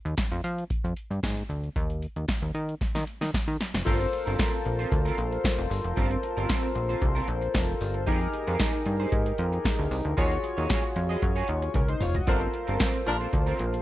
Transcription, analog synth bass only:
0.05 0.15 D#2 medium
0.32 0.41 F2 loud
0.44 0.64 F3 medium
0.84 0.94 F2 medium
1.11 1.20 G2 medium
1.23 1.43 G#2 loud
1.49 1.69 D2 medium
1.76 2.07 D#2 loud
2.16 2.26 D#2 medium
2.42 2.52 D#2 medium
2.55 2.75 D#3 medium
2.95 3.04 D#3 loud
3.21 3.31 D#3 medium
3.48 3.57 D#3 loud
3.74 3.83 F1 medium
3.87 4.07 G1 loud
4.27 4.36 G1 loud
4.66 4.86 A#1 medium
4.92 5.12 D2 loud
5.18 5.38 A#1 loud
5.58 5.68 F1 medium
5.70 5.81 G1 loud
5.84 5.94 F1 medium
5.97 6.17 G1 loud
6.37 6.47 G1 loud
6.75 6.96 A#1 medium
7.02 7.22 C2 loud
7.28 7.48 A#1 loud
7.54 7.75 F1 loud
7.81 8.09 G1 loud
8.07 8.27 F2 loud
8.48 8.57 F2 loud
8.86 9.06 G2 medium
9.12 9.33 G#2 medium
9.39 9.59 F2 loud
9.79 9.89 D2 medium
9.91 10.02 C2 loud
10.05 10.15 D2 medium
10.18 10.38 D#2 loud
10.58 10.67 D#2 loud
10.96 11.17 F2 loud
11.23 11.43 F#2 loud
11.49 11.69 D#2 loud
11.75 11.95 C#2 medium
12.02 12.22 F1 loud
12.28 12.48 G1 loud
12.68 12.78 G1 loud
13.07 13.27 A#1 medium
13.33 13.54 D2 loud
13.60 13.80 A#1 loud

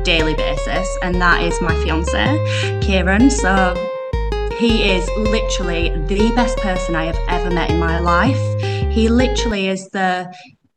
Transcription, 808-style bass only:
0.00 0.18 F1 loud
0.20 1.10 D#1 loud
1.13 1.67 D#1 loud
1.70 2.24 C#2 loud
2.26 2.80 G#2 loud
2.82 3.18 C#2 loud
3.20 3.74 G#1 loud
4.13 4.49 G#1 loud
4.70 5.24 F1 loud
5.26 5.80 F1 loud
5.82 6.18 F1 loud
6.20 7.10 D#1 loud
7.13 7.67 D#1 loud
7.70 8.24 C#2 loud
8.26 8.80 G#2 loud
8.82 9.18 C#2 loud
9.20 9.51 G#1 loud

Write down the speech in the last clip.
daily basis, and that is my fiance, Kieran. So he is literally the best person I have ever met in my life. He literally is the